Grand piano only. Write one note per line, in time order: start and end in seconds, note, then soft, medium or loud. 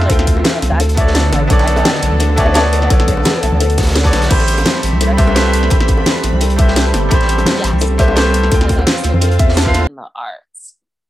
0.00 0.07 D3 loud
0.00 0.09 C4 medium
0.00 0.11 F4 medium
0.00 0.64 E5 loud
0.00 0.64 F5 loud
0.07 0.60 D3 medium
0.07 0.61 C4 medium
0.07 0.62 F4 medium
0.12 0.63 G5 medium
0.95 1.46 B3 medium
0.95 1.48 A4 medium
0.95 1.49 C#5 medium
1.00 1.49 D5 medium
1.48 2.35 B3 loud
1.48 2.35 A4 medium
1.48 2.36 C#5 medium
1.53 2.37 D5 loud
2.36 2.52 B3 loud
2.36 2.53 A4 medium
2.36 2.53 C#5 medium
2.36 2.54 D5 loud
2.54 2.86 B3 loud
2.54 2.88 A4 medium
2.54 2.89 C#5 medium
2.54 2.89 D5 loud
2.88 3.75 B3 medium
2.88 3.76 A4 medium
2.88 3.77 C#5 medium
2.93 3.77 D5 medium
4.04 4.28 B3 medium
4.04 4.29 A4 medium
4.04 4.29 C#5 medium
4.04 4.29 D5 loud
4.28 5.15 A3 medium
4.28 5.16 G4 medium
4.28 5.17 B5 medium
4.33 5.18 C5 loud
5.17 5.33 A3 loud
5.17 5.34 G4 medium
5.17 5.34 B4 medium
5.17 5.35 C5 loud
5.35 5.67 A3 loud
5.35 5.69 G4 medium
5.35 5.69 B4 medium
5.35 5.70 C5 loud
5.68 6.55 A3 medium
5.68 6.56 G4 medium
5.68 6.57 B5 medium
5.74 6.58 C5 medium
6.56 7.07 A3 medium
6.56 7.09 G4 medium
6.56 7.10 B4 medium
6.61 7.11 C5 medium
7.09 7.96 A3 medium
7.09 7.97 G4 medium
7.09 7.98 B5 medium
7.14 7.98 C5 loud
7.98 8.14 A3 loud
7.98 8.15 G4 medium
7.98 8.15 B4 medium
7.98 8.15 C5 loud
8.15 8.49 A3 loud
8.15 8.50 G4 medium
8.15 8.50 B4 medium
8.15 8.51 C5 loud
8.49 9.36 D3 medium
8.49 9.37 C4 medium
8.49 9.38 F4 medium
8.54 9.39 G5 medium
9.65 9.87 D3 medium
9.65 9.87 C4 medium
9.65 9.87 F4 medium
9.65 9.87 F5 loud